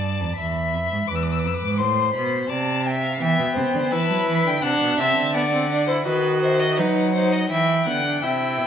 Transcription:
0.00 0.22 G2 medium
0.00 0.36 D5 medium
0.00 0.35 A5 medium
0.20 0.38 F2 medium
0.36 0.75 E2 medium
0.36 1.08 E5 medium
0.36 1.09 B5 medium
0.74 0.91 F2 medium
0.92 0.99 G#2 medium
1.08 1.46 E2 medium
1.08 1.81 B4 medium
1.08 1.17 D6 medium
1.15 1.24 E6 medium
1.23 1.33 D6 medium
1.31 1.41 E6 medium
1.39 1.48 D6 medium
1.44 1.62 F2 medium
1.44 1.55 E6 medium
1.54 1.79 D6 medium
1.62 1.81 G#2 medium
1.78 2.15 A2 medium
1.78 2.51 C5 medium
1.78 2.13 C6 medium
2.13 2.49 B2 medium
2.13 2.48 B5 medium
2.49 3.19 C3 medium
2.49 2.85 D5 medium
2.49 2.87 A5 medium
2.85 3.19 E5 medium
2.85 3.03 G5 medium
3.04 3.23 F5 medium
3.20 3.38 E3 medium
3.20 3.93 B3 medium
3.20 3.54 E5 loud
3.20 3.92 G5 medium
3.39 3.46 B2 medium
3.55 3.63 C3 medium
3.55 3.92 C5 loud
3.74 3.81 D3 medium
3.91 4.09 E3 medium
3.91 4.62 E4 medium
3.91 4.48 B4 loud
3.91 4.28 A5 medium
4.09 4.17 F#3 medium
4.28 4.45 E3 medium
4.28 4.63 B5 medium
4.45 4.63 D3 medium
4.45 4.64 G5 loud
4.62 4.80 C3 medium
4.62 5.01 D4 medium
4.62 4.98 F#5 loud
4.62 5.36 A5 medium
4.81 4.98 B2 medium
4.98 5.16 C3 medium
4.98 5.35 C4 medium
4.98 5.33 E5 loud
5.17 6.05 D3 medium
5.34 5.43 B3 medium
5.34 5.86 D5 loud
5.34 6.06 F#5 medium
5.53 5.70 C4 medium
5.72 5.89 D4 medium
5.87 6.06 E4 medium
5.87 5.94 C5 medium
6.04 6.80 D#3 medium
6.04 6.80 F#4 medium
6.04 6.40 B4 medium
6.04 6.45 D#5 medium
6.42 6.61 C5 medium
6.42 6.81 E5 medium
6.60 6.79 D#5 medium
6.78 7.50 F#3 medium
6.78 7.14 D#4 medium
6.78 7.13 B4 medium
6.78 7.50 F#5 medium
7.14 7.50 D#4 medium
7.14 7.34 C5 medium
7.32 7.49 D#5 medium
7.50 7.86 E3 medium
7.50 7.88 E4 medium
7.50 7.85 E5 medium
7.50 8.24 G5 medium
7.86 8.22 D3 medium
7.86 8.05 B3 medium
7.86 8.21 F#5 medium
8.05 8.24 D4 medium
8.22 8.60 C3 medium
8.22 8.66 E4 medium
8.22 8.66 E5 medium
8.22 8.66 G5 medium
8.58 8.66 B2 medium

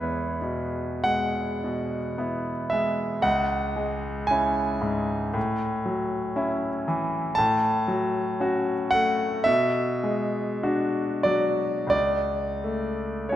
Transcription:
0.00 1.02 E2 soft
0.00 0.15 G#3 soft
0.00 0.37 B3 soft
0.00 0.38 E4 soft
0.00 1.05 B4 soft
0.00 3.29 C#5 medium
0.42 1.42 B2 soft
1.04 1.98 G#3 soft
1.04 2.72 F#5 medium
1.64 2.52 B2 soft
2.18 2.68 B3 soft
2.18 2.69 E4 soft
2.70 3.26 G#3 soft
2.70 3.24 E5 medium
3.22 5.30 C#2 medium
3.22 4.30 F#5 medium
3.76 4.62 G#3 soft
4.27 4.80 C#4 soft
4.27 4.79 E4 soft
4.27 7.38 G#5 medium
4.81 5.35 G#2 soft
5.34 7.35 A2 medium
5.86 6.69 F#3 soft
6.36 6.85 C#4 soft
6.36 6.85 E4 soft
6.88 7.39 E3 soft
7.35 9.43 A2 medium
7.35 8.92 A5 medium
7.88 8.72 F#3 soft
8.40 8.90 C#4 soft
8.40 8.90 F#4 soft
8.91 9.47 A3 soft
8.91 9.46 F#5 medium
9.44 11.88 B2 medium
9.44 11.23 E5 medium
10.03 11.00 G#3 soft
10.63 11.22 D4 soft
10.63 11.22 F#4 soft
11.23 11.93 F#3 soft
11.23 11.88 D5 medium
11.87 13.36 C#2 soft
11.87 13.31 D5 medium
12.64 13.36 A3 soft
13.29 13.36 C#4 soft
13.29 13.36 F#4 soft
13.29 13.36 C#5 soft

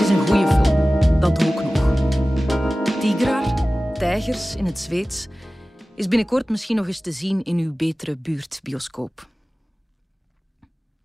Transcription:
0.00 0.29 G3 medium
0.00 0.29 C#4 medium
0.00 0.30 D#4 medium
0.00 0.31 E4 medium
0.00 0.32 A#4 medium
0.27 1.57 G3 medium
0.27 1.57 C#4 medium
0.27 1.57 D#4 medium
0.27 1.58 E4 medium
0.27 0.68 G5 loud
0.27 closed hi-hat medium
0.31 1.58 A#4 medium
0.31 muted fingered electric bass stroke soft
0.51 0.94 C#2 medium
0.51 kick medium
0.51 closed hi-hat soft
0.65 1.24 D#5 medium
0.65 closed hi-hat medium
1.01 1.33 D#2 medium
1.01 kick medium
1.01 closed hi-hat medium
1.25 1.72 E5 medium
1.25 closed hi-hat soft
1.40 snare loud
1.40 closed hi-hat medium
1.75 2.67 C2 medium
1.75 2.39 G#3 medium
1.75 2.40 C4 medium
1.75 2.40 D#4 medium
1.75 2.41 E4 medium
1.75 2.41 A#4 medium
1.75 kick medium
1.75 closed hi-hat medium
1.97 closed hi-hat soft
2.12 closed hi-hat medium
2.37 snare soft
2.48 3.13 G#3 medium
2.48 3.13 C4 medium
2.48 3.13 D#4 medium
2.48 3.14 E4 medium
2.48 3.14 A#4 medium
2.48 closed hi-hat medium
2.71 closed hi-hat soft
2.86 snare medium
2.86 closed hi-hat medium
3.20 4.31 G#3 medium
3.20 4.32 C4 medium
3.20 4.32 D#4 medium
3.20 4.32 E4 medium
3.20 muted fingered electric bass stroke soft
3.20 closed hi-hat medium
3.24 4.33 A#4 medium
3.24 3.64 G#5 medium
3.24 snare soft
3.45 3.88 A#1 medium
3.45 closed hi-hat soft
3.57 kick medium
3.57 closed hi-hat medium
3.63 4.18 D#5 medium
3.96 4.34 G#1 medium
3.96 closed hi-hat medium
4.17 4.66 E5 medium
4.17 closed hi-hat soft
4.31 4.71 F#1 medium
4.31 4.96 D#3 medium
4.31 4.96 G#3 medium
4.31 4.97 C#4 medium
4.31 4.97 F#4 medium
4.31 4.41 A4 medium
4.31 snare medium
4.31 closed hi-hat medium
4.42 5.01 A#4 medium
4.53 kick medium
4.69 5.00 C2 medium
4.69 closed hi-hat medium
4.90 closed hi-hat soft
5.04 5.66 F1 medium
5.04 5.36 F3 medium
5.04 5.37 A#3 medium
5.04 5.37 D#4 medium
5.04 5.38 G#4 medium
5.04 kick medium
5.04 closed hi-hat medium
5.08 5.38 C5 medium
5.40 6.05 F3 medium
5.40 6.05 A#3 medium
5.40 6.06 D#4 medium
5.40 6.06 G#4 medium
5.40 6.07 C5 medium
5.40 closed hi-hat medium
5.79 snare medium
5.79 closed hi-hat medium
6.13 7.23 F3 medium
6.13 7.23 A#3 medium
6.13 7.24 D#4 medium
6.13 7.25 G#4 medium
6.13 7.25 A#4 medium
6.13 6.30 G#5 medium
6.13 muted fingered electric bass stroke soft
6.13 kick medium
6.13 closed hi-hat medium
6.36 6.49 F1 medium
6.36 kick medium
6.36 closed hi-hat soft
6.50 7.20 D#5 medium
6.50 closed hi-hat medium
6.74 6.88 F#1 medium
6.87 7.06 G#1 medium
6.87 kick medium
6.87 closed hi-hat medium
7.10 7.23 A#1 medium
7.10 closed hi-hat soft
7.22 7.43 B1 medium
7.22 7.88 F#3 medium
7.22 7.88 B3 medium
7.22 7.89 E4 medium
7.22 7.89 A4 medium
7.22 7.78 D5 medium
7.22 snare medium
7.22 closed hi-hat medium
7.27 7.33 C#5 medium
7.33 7.93 D5 medium
7.48 7.59 A1 medium
7.61 7.92 F#1 medium
7.61 closed hi-hat medium
7.82 snare soft
7.82 closed hi-hat soft

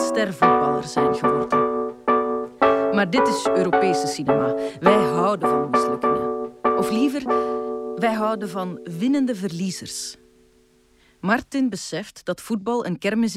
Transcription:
0.00 0.23 B3 medium
0.00 0.23 E4 medium
0.00 0.23 G4 medium
0.00 0.23 C#5 medium
0.42 0.78 B3 loud
0.42 0.78 F#4 loud
0.42 0.78 A4 loud
0.42 0.78 D5 loud
0.96 1.14 B3 medium
0.96 1.14 F#4 medium
0.96 1.15 A4 medium
0.96 1.15 D5 medium
1.24 1.42 B3 medium
1.24 1.42 F#4 medium
1.24 1.42 A4 medium
1.24 1.42 D5 loud
1.52 1.88 B3 medium
1.52 1.88 F#4 medium
1.52 1.88 A4 medium
1.52 1.88 D5 loud
2.08 2.43 B3 medium
2.08 2.43 F#4 medium
2.08 2.43 A4 medium
2.08 2.43 D5 loud
2.62 2.97 C#4 loud
2.62 2.98 G4 loud
2.62 2.98 A4 loud
2.62 2.98 E5 loud
3.16 3.34 C#4 medium
3.16 3.35 G4 medium
3.16 3.35 A4 medium
3.16 3.35 B4 loud
3.45 3.63 C#4 medium
3.45 3.63 G4 medium
3.45 3.63 A4 medium
3.45 3.63 E5 medium
3.73 4.09 C#4 medium
3.73 4.09 G4 medium
3.73 4.09 A4 medium
3.73 4.09 F#5 loud
4.29 4.66 C#4 medium
4.29 4.66 G4 medium
4.29 4.66 A4 medium
4.29 4.66 E5 medium
4.86 5.24 B3 loud
4.86 5.24 F#4 medium
4.86 5.24 A4 loud
4.86 5.24 D5 loud
5.43 5.63 B3 medium
5.43 5.63 F#4 medium
5.43 5.63 A4 medium
5.43 5.63 D5 medium
5.74 5.93 B3 medium
5.74 5.93 F#4 medium
5.74 5.93 A4 medium
5.74 5.93 D5 loud
6.03 6.43 B3 medium
6.03 6.44 F#4 medium
6.03 6.44 A4 medium
6.03 6.44 D5 medium
6.64 7.06 B3 medium
6.64 7.06 F#4 medium
6.64 7.06 A4 medium
6.64 7.07 D5 loud
7.26 11.32 B3 medium
7.26 11.33 F#4 medium
7.26 11.33 A4 medium
7.30 11.34 D5 medium

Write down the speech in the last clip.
stervoetballer zijn geworden. Maar dit is Europese cinema. Wij houden van mislukkingen. Of liever, wij houden van winnende verliezers. Martin beseft dat voetbal een kermis